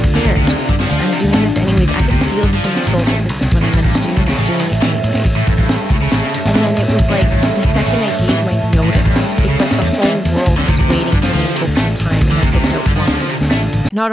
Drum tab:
RD |x-x-x-x---x-x-x-|x-x-x-x-x-x-xxx-|x-x-x-x---x-x-x-|x-x-x-x-x-x-xxx-|
HH |--------o-------|----------------|--------o-------|----------------|
SD |-o--oo-o----o--o|----o----o-oo--o|-o--oo-o----o--o|----o---oo-oo--o|
BD |o-oo--o---------|o-oo--o---------|o-oo--o---------|o-oo--o---------|

RD |x-x-x-x---x-x---|x-x-x-x-xxx-xxx-|x-x-x-x---x-x-x-|x-x-x-x-x-x-xxx-|
HH |--------o-------|----------------|--------o-------|----------------|
SD |-o--oo-o----o---|----o---oo-oo--o|-o--oo-o----o--o|----o---oo-oo--o|
BD |o-oo--o---------|o-oo--o---------|o-oo--o---------|o-oo--o---------|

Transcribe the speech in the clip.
scared. I'm doing this anyways. I can feel this in my soul that this is what I meant to do, and I'm doing it anyways. And then it was like the second I gave my notice, it's like the whole world was waiting for me to go full time, and I booked out four months. Not